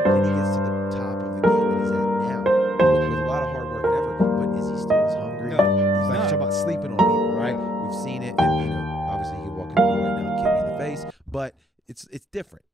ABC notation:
X:1
M:4/4
L:1/8
Q:1/4=87
K:Gm
V:1 name="Grand piano"
c4 B3 c | c3 B3 e2 | d4 b4 | g4 f2 e z |]
V:2 name="Grand piano" clef=bass
G,,4 [G,B,A]4 | E,,4 [G,B,B]4 | G,,4 [G,B,A]4 | E,,4 [G,B,B]4 |]